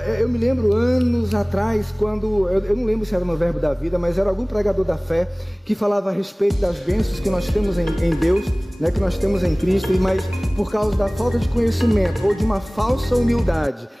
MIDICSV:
0, 0, Header, 1, 4, 480
1, 0, Start_track
1, 0, Tempo, 491803
1, 585, Time_signature, 4, 2, 24, 8
1, 13344, End_track
2, 0, Start_track
2, 0, Title_t, "Marimba"
2, 0, Program_c, 0, 12
2, 6725, Note_on_c, 0, 65, 77
2, 6815, Note_off_c, 0, 65, 0
2, 6826, Note_on_c, 0, 70, 81
2, 6957, Note_off_c, 0, 70, 0
2, 6967, Note_on_c, 0, 60, 78
2, 7020, Note_off_c, 0, 60, 0
2, 7069, Note_on_c, 0, 72, 75
2, 7192, Note_off_c, 0, 72, 0
2, 7206, Note_on_c, 0, 60, 77
2, 7296, Note_off_c, 0, 60, 0
2, 7307, Note_on_c, 0, 63, 86
2, 7431, Note_off_c, 0, 63, 0
2, 7449, Note_on_c, 0, 65, 77
2, 7501, Note_off_c, 0, 65, 0
2, 7547, Note_on_c, 0, 68, 75
2, 7671, Note_off_c, 0, 68, 0
2, 7682, Note_on_c, 0, 65, 104
2, 7774, Note_off_c, 0, 65, 0
2, 8163, Note_on_c, 0, 60, 97
2, 8254, Note_off_c, 0, 60, 0
2, 8644, Note_on_c, 0, 65, 78
2, 8735, Note_off_c, 0, 65, 0
2, 8746, Note_on_c, 0, 70, 84
2, 8877, Note_off_c, 0, 70, 0
2, 8884, Note_on_c, 0, 60, 77
2, 8938, Note_off_c, 0, 60, 0
2, 8984, Note_on_c, 0, 72, 75
2, 9109, Note_off_c, 0, 72, 0
2, 9123, Note_on_c, 0, 60, 80
2, 9215, Note_off_c, 0, 60, 0
2, 9222, Note_on_c, 0, 63, 83
2, 9348, Note_off_c, 0, 63, 0
2, 9364, Note_on_c, 0, 65, 81
2, 9418, Note_off_c, 0, 65, 0
2, 9461, Note_on_c, 0, 68, 74
2, 9588, Note_off_c, 0, 68, 0
2, 9597, Note_on_c, 0, 65, 103
2, 9691, Note_off_c, 0, 65, 0
2, 10078, Note_on_c, 0, 60, 104
2, 10172, Note_off_c, 0, 60, 0
2, 10562, Note_on_c, 0, 63, 77
2, 10654, Note_off_c, 0, 63, 0
2, 10661, Note_on_c, 0, 67, 84
2, 10795, Note_off_c, 0, 67, 0
2, 10803, Note_on_c, 0, 55, 79
2, 10858, Note_off_c, 0, 55, 0
2, 10900, Note_on_c, 0, 67, 77
2, 11028, Note_off_c, 0, 67, 0
2, 11044, Note_on_c, 0, 55, 78
2, 11135, Note_off_c, 0, 55, 0
2, 11147, Note_on_c, 0, 60, 84
2, 11271, Note_off_c, 0, 60, 0
2, 11285, Note_on_c, 0, 63, 78
2, 11339, Note_off_c, 0, 63, 0
2, 11383, Note_on_c, 0, 67, 75
2, 11509, Note_off_c, 0, 67, 0
2, 11522, Note_on_c, 0, 63, 101
2, 11614, Note_off_c, 0, 63, 0
2, 12001, Note_on_c, 0, 55, 102
2, 12094, Note_off_c, 0, 55, 0
2, 12481, Note_on_c, 0, 63, 79
2, 12574, Note_off_c, 0, 63, 0
2, 12582, Note_on_c, 0, 67, 84
2, 12716, Note_off_c, 0, 67, 0
2, 12723, Note_on_c, 0, 55, 80
2, 12778, Note_off_c, 0, 55, 0
2, 12823, Note_on_c, 0, 67, 76
2, 12949, Note_off_c, 0, 67, 0
2, 12960, Note_on_c, 0, 55, 77
2, 13053, Note_off_c, 0, 55, 0
2, 13060, Note_on_c, 0, 60, 85
2, 13187, Note_off_c, 0, 60, 0
2, 13199, Note_on_c, 0, 63, 76
2, 13256, Note_off_c, 0, 63, 0
2, 13304, Note_on_c, 0, 67, 73
2, 13344, Note_off_c, 0, 67, 0
2, 13344, End_track
3, 0, Start_track
3, 0, Title_t, "Analog synth bass"
3, 0, Program_c, 1, 38
3, 0, Note_on_c, 1, 29, 88
3, 2485, Note_off_c, 1, 29, 0
3, 2504, Note_on_c, 1, 29, 86
3, 5385, Note_off_c, 1, 29, 0
3, 6348, Note_on_c, 1, 29, 100
3, 6431, Note_off_c, 1, 29, 0
3, 6726, Note_on_c, 1, 29, 91
3, 7482, Note_off_c, 1, 29, 0
3, 7543, Note_on_c, 1, 29, 106
3, 8022, Note_on_c, 1, 36, 99
3, 8037, Note_off_c, 1, 29, 0
3, 8108, Note_off_c, 1, 36, 0
3, 8646, Note_on_c, 1, 29, 90
3, 9402, Note_off_c, 1, 29, 0
3, 9461, Note_on_c, 1, 36, 101
3, 9547, Note_off_c, 1, 36, 0
3, 9602, Note_on_c, 1, 36, 83
3, 9664, Note_off_c, 1, 36, 0
3, 9703, Note_on_c, 1, 29, 82
3, 10120, Note_off_c, 1, 29, 0
3, 10183, Note_on_c, 1, 29, 101
3, 10268, Note_off_c, 1, 29, 0
3, 10559, Note_on_c, 1, 29, 92
3, 11319, Note_off_c, 1, 29, 0
3, 11383, Note_on_c, 1, 29, 106
3, 11861, Note_on_c, 1, 36, 99
3, 11875, Note_off_c, 1, 29, 0
3, 11947, Note_off_c, 1, 36, 0
3, 12482, Note_on_c, 1, 29, 90
3, 13240, Note_off_c, 1, 29, 0
3, 13305, Note_on_c, 1, 36, 100
3, 13344, Note_off_c, 1, 36, 0
3, 13344, End_track
4, 0, Start_track
4, 0, Title_t, "Drums"
4, 10, Note_on_c, 9, 82, 47
4, 108, Note_off_c, 9, 82, 0
4, 111, Note_on_c, 9, 82, 83
4, 208, Note_off_c, 9, 82, 0
4, 250, Note_on_c, 9, 82, 49
4, 348, Note_off_c, 9, 82, 0
4, 349, Note_on_c, 9, 82, 86
4, 446, Note_off_c, 9, 82, 0
4, 489, Note_on_c, 9, 82, 47
4, 587, Note_off_c, 9, 82, 0
4, 588, Note_on_c, 9, 82, 87
4, 686, Note_off_c, 9, 82, 0
4, 731, Note_on_c, 9, 82, 49
4, 828, Note_off_c, 9, 82, 0
4, 831, Note_on_c, 9, 82, 49
4, 928, Note_off_c, 9, 82, 0
4, 969, Note_on_c, 9, 82, 90
4, 1067, Note_off_c, 9, 82, 0
4, 1071, Note_on_c, 9, 82, 51
4, 1168, Note_off_c, 9, 82, 0
4, 1212, Note_on_c, 9, 82, 52
4, 1310, Note_off_c, 9, 82, 0
4, 1314, Note_on_c, 9, 82, 87
4, 1412, Note_off_c, 9, 82, 0
4, 1452, Note_on_c, 9, 82, 49
4, 1549, Note_off_c, 9, 82, 0
4, 1554, Note_on_c, 9, 82, 51
4, 1652, Note_off_c, 9, 82, 0
4, 1692, Note_on_c, 9, 82, 49
4, 1790, Note_off_c, 9, 82, 0
4, 1794, Note_on_c, 9, 82, 50
4, 1891, Note_off_c, 9, 82, 0
4, 1933, Note_on_c, 9, 82, 51
4, 2030, Note_off_c, 9, 82, 0
4, 2032, Note_on_c, 9, 82, 91
4, 2129, Note_off_c, 9, 82, 0
4, 2173, Note_on_c, 9, 82, 51
4, 2271, Note_off_c, 9, 82, 0
4, 2273, Note_on_c, 9, 82, 88
4, 2371, Note_off_c, 9, 82, 0
4, 2412, Note_on_c, 9, 82, 51
4, 2509, Note_off_c, 9, 82, 0
4, 2511, Note_on_c, 9, 82, 90
4, 2608, Note_off_c, 9, 82, 0
4, 2652, Note_on_c, 9, 82, 50
4, 2750, Note_off_c, 9, 82, 0
4, 2754, Note_on_c, 9, 82, 51
4, 2851, Note_off_c, 9, 82, 0
4, 2894, Note_on_c, 9, 82, 91
4, 2991, Note_off_c, 9, 82, 0
4, 2992, Note_on_c, 9, 82, 52
4, 3090, Note_off_c, 9, 82, 0
4, 3133, Note_on_c, 9, 82, 54
4, 3230, Note_off_c, 9, 82, 0
4, 3231, Note_on_c, 9, 82, 90
4, 3329, Note_off_c, 9, 82, 0
4, 3370, Note_on_c, 9, 82, 50
4, 3468, Note_off_c, 9, 82, 0
4, 3474, Note_on_c, 9, 82, 51
4, 3572, Note_off_c, 9, 82, 0
4, 3612, Note_on_c, 9, 82, 53
4, 3710, Note_off_c, 9, 82, 0
4, 3712, Note_on_c, 9, 82, 51
4, 3809, Note_off_c, 9, 82, 0
4, 3848, Note_on_c, 9, 82, 53
4, 3946, Note_off_c, 9, 82, 0
4, 3949, Note_on_c, 9, 82, 93
4, 4046, Note_off_c, 9, 82, 0
4, 4089, Note_on_c, 9, 82, 51
4, 4186, Note_off_c, 9, 82, 0
4, 4191, Note_on_c, 9, 82, 89
4, 4289, Note_off_c, 9, 82, 0
4, 4328, Note_on_c, 9, 82, 52
4, 4425, Note_off_c, 9, 82, 0
4, 4429, Note_on_c, 9, 82, 88
4, 4526, Note_off_c, 9, 82, 0
4, 4569, Note_on_c, 9, 82, 49
4, 4667, Note_off_c, 9, 82, 0
4, 4668, Note_on_c, 9, 82, 51
4, 4765, Note_off_c, 9, 82, 0
4, 4806, Note_on_c, 9, 82, 91
4, 4904, Note_off_c, 9, 82, 0
4, 4909, Note_on_c, 9, 82, 53
4, 5007, Note_off_c, 9, 82, 0
4, 5048, Note_on_c, 9, 82, 53
4, 5146, Note_off_c, 9, 82, 0
4, 5149, Note_on_c, 9, 82, 91
4, 5246, Note_off_c, 9, 82, 0
4, 5290, Note_on_c, 9, 82, 50
4, 5388, Note_off_c, 9, 82, 0
4, 6346, Note_on_c, 9, 49, 105
4, 6348, Note_on_c, 9, 36, 120
4, 6352, Note_on_c, 9, 82, 93
4, 6443, Note_off_c, 9, 49, 0
4, 6445, Note_off_c, 9, 36, 0
4, 6450, Note_off_c, 9, 82, 0
4, 6491, Note_on_c, 9, 82, 52
4, 6588, Note_off_c, 9, 82, 0
4, 6593, Note_on_c, 9, 82, 51
4, 6691, Note_off_c, 9, 82, 0
4, 6726, Note_on_c, 9, 36, 63
4, 6731, Note_on_c, 9, 82, 91
4, 6824, Note_off_c, 9, 36, 0
4, 6827, Note_on_c, 9, 36, 117
4, 6828, Note_off_c, 9, 82, 0
4, 6834, Note_on_c, 9, 82, 55
4, 6925, Note_off_c, 9, 36, 0
4, 6932, Note_off_c, 9, 82, 0
4, 6974, Note_on_c, 9, 82, 54
4, 7072, Note_off_c, 9, 82, 0
4, 7075, Note_on_c, 9, 82, 92
4, 7172, Note_off_c, 9, 82, 0
4, 7216, Note_on_c, 9, 82, 52
4, 7308, Note_on_c, 9, 36, 119
4, 7314, Note_off_c, 9, 82, 0
4, 7316, Note_on_c, 9, 82, 53
4, 7406, Note_off_c, 9, 36, 0
4, 7414, Note_off_c, 9, 82, 0
4, 7452, Note_on_c, 9, 82, 53
4, 7550, Note_off_c, 9, 82, 0
4, 7554, Note_on_c, 9, 82, 53
4, 7651, Note_off_c, 9, 82, 0
4, 7685, Note_on_c, 9, 37, 96
4, 7691, Note_on_c, 9, 82, 51
4, 7783, Note_off_c, 9, 37, 0
4, 7787, Note_on_c, 9, 36, 118
4, 7789, Note_off_c, 9, 82, 0
4, 7791, Note_on_c, 9, 82, 91
4, 7884, Note_off_c, 9, 36, 0
4, 7889, Note_off_c, 9, 82, 0
4, 7924, Note_on_c, 9, 37, 95
4, 7930, Note_on_c, 9, 82, 54
4, 8021, Note_off_c, 9, 37, 0
4, 8021, Note_on_c, 9, 37, 99
4, 8028, Note_off_c, 9, 82, 0
4, 8028, Note_on_c, 9, 82, 90
4, 8119, Note_off_c, 9, 37, 0
4, 8125, Note_off_c, 9, 82, 0
4, 8166, Note_on_c, 9, 82, 52
4, 8264, Note_off_c, 9, 82, 0
4, 8266, Note_on_c, 9, 36, 120
4, 8268, Note_on_c, 9, 82, 96
4, 8364, Note_off_c, 9, 36, 0
4, 8366, Note_off_c, 9, 82, 0
4, 8410, Note_on_c, 9, 82, 53
4, 8507, Note_off_c, 9, 82, 0
4, 8508, Note_on_c, 9, 82, 54
4, 8606, Note_off_c, 9, 82, 0
4, 8644, Note_on_c, 9, 36, 64
4, 8648, Note_on_c, 9, 82, 97
4, 8742, Note_off_c, 9, 36, 0
4, 8744, Note_on_c, 9, 36, 123
4, 8746, Note_off_c, 9, 82, 0
4, 8750, Note_on_c, 9, 82, 57
4, 8842, Note_off_c, 9, 36, 0
4, 8848, Note_off_c, 9, 82, 0
4, 8887, Note_on_c, 9, 82, 57
4, 8985, Note_off_c, 9, 82, 0
4, 8988, Note_on_c, 9, 82, 93
4, 9085, Note_off_c, 9, 82, 0
4, 9128, Note_on_c, 9, 82, 53
4, 9224, Note_on_c, 9, 36, 123
4, 9226, Note_off_c, 9, 82, 0
4, 9228, Note_on_c, 9, 82, 56
4, 9321, Note_off_c, 9, 36, 0
4, 9326, Note_off_c, 9, 82, 0
4, 9367, Note_on_c, 9, 82, 55
4, 9465, Note_off_c, 9, 82, 0
4, 9471, Note_on_c, 9, 82, 56
4, 9568, Note_off_c, 9, 82, 0
4, 9604, Note_on_c, 9, 37, 99
4, 9610, Note_on_c, 9, 82, 56
4, 9701, Note_off_c, 9, 37, 0
4, 9703, Note_on_c, 9, 36, 125
4, 9707, Note_off_c, 9, 82, 0
4, 9708, Note_on_c, 9, 82, 96
4, 9800, Note_off_c, 9, 36, 0
4, 9805, Note_off_c, 9, 82, 0
4, 9837, Note_on_c, 9, 37, 96
4, 9843, Note_on_c, 9, 82, 55
4, 9935, Note_off_c, 9, 37, 0
4, 9939, Note_on_c, 9, 37, 96
4, 9941, Note_off_c, 9, 82, 0
4, 9946, Note_on_c, 9, 82, 98
4, 10037, Note_off_c, 9, 37, 0
4, 10043, Note_off_c, 9, 82, 0
4, 10086, Note_on_c, 9, 82, 53
4, 10183, Note_off_c, 9, 82, 0
4, 10183, Note_on_c, 9, 36, 127
4, 10187, Note_on_c, 9, 82, 96
4, 10280, Note_off_c, 9, 36, 0
4, 10285, Note_off_c, 9, 82, 0
4, 10325, Note_on_c, 9, 82, 57
4, 10423, Note_off_c, 9, 82, 0
4, 10427, Note_on_c, 9, 82, 55
4, 10525, Note_off_c, 9, 82, 0
4, 10561, Note_on_c, 9, 36, 65
4, 10567, Note_on_c, 9, 82, 100
4, 10659, Note_off_c, 9, 36, 0
4, 10663, Note_on_c, 9, 36, 123
4, 10665, Note_off_c, 9, 82, 0
4, 10669, Note_on_c, 9, 82, 57
4, 10761, Note_off_c, 9, 36, 0
4, 10767, Note_off_c, 9, 82, 0
4, 10808, Note_on_c, 9, 82, 57
4, 10906, Note_off_c, 9, 82, 0
4, 10907, Note_on_c, 9, 82, 98
4, 11005, Note_off_c, 9, 82, 0
4, 11047, Note_on_c, 9, 82, 55
4, 11143, Note_on_c, 9, 36, 127
4, 11144, Note_off_c, 9, 82, 0
4, 11150, Note_on_c, 9, 82, 58
4, 11241, Note_off_c, 9, 36, 0
4, 11248, Note_off_c, 9, 82, 0
4, 11287, Note_on_c, 9, 82, 55
4, 11385, Note_off_c, 9, 82, 0
4, 11391, Note_on_c, 9, 82, 54
4, 11489, Note_off_c, 9, 82, 0
4, 11524, Note_on_c, 9, 37, 93
4, 11530, Note_on_c, 9, 82, 57
4, 11621, Note_off_c, 9, 37, 0
4, 11624, Note_on_c, 9, 36, 126
4, 11627, Note_off_c, 9, 82, 0
4, 11631, Note_on_c, 9, 82, 101
4, 11721, Note_off_c, 9, 36, 0
4, 11729, Note_off_c, 9, 82, 0
4, 11764, Note_on_c, 9, 37, 97
4, 11770, Note_on_c, 9, 82, 56
4, 11862, Note_off_c, 9, 37, 0
4, 11864, Note_on_c, 9, 37, 97
4, 11868, Note_off_c, 9, 82, 0
4, 11870, Note_on_c, 9, 82, 96
4, 11962, Note_off_c, 9, 37, 0
4, 11968, Note_off_c, 9, 82, 0
4, 12011, Note_on_c, 9, 82, 55
4, 12104, Note_on_c, 9, 36, 127
4, 12109, Note_off_c, 9, 82, 0
4, 12111, Note_on_c, 9, 82, 99
4, 12202, Note_off_c, 9, 36, 0
4, 12209, Note_off_c, 9, 82, 0
4, 12249, Note_on_c, 9, 82, 53
4, 12347, Note_off_c, 9, 82, 0
4, 12352, Note_on_c, 9, 82, 52
4, 12450, Note_off_c, 9, 82, 0
4, 12483, Note_on_c, 9, 36, 63
4, 12490, Note_on_c, 9, 82, 98
4, 12580, Note_off_c, 9, 36, 0
4, 12585, Note_on_c, 9, 36, 126
4, 12588, Note_off_c, 9, 82, 0
4, 12589, Note_on_c, 9, 82, 55
4, 12682, Note_off_c, 9, 36, 0
4, 12687, Note_off_c, 9, 82, 0
4, 12729, Note_on_c, 9, 82, 55
4, 12826, Note_off_c, 9, 82, 0
4, 12832, Note_on_c, 9, 82, 96
4, 12930, Note_off_c, 9, 82, 0
4, 12971, Note_on_c, 9, 82, 54
4, 13065, Note_on_c, 9, 36, 127
4, 13068, Note_off_c, 9, 82, 0
4, 13073, Note_on_c, 9, 82, 56
4, 13163, Note_off_c, 9, 36, 0
4, 13170, Note_off_c, 9, 82, 0
4, 13213, Note_on_c, 9, 82, 55
4, 13310, Note_off_c, 9, 82, 0
4, 13312, Note_on_c, 9, 82, 54
4, 13344, Note_off_c, 9, 82, 0
4, 13344, End_track
0, 0, End_of_file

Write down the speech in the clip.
eu me lembro anos atrás, quando. Eu não lembro se era no Verbo da Vida, mas era algum pregador da fé que falava a respeito das bênçãos que nós temos em, em Deus, né, que nós temos em Cristo, mas por causa da falta de conhecimento ou de uma falsa humildade,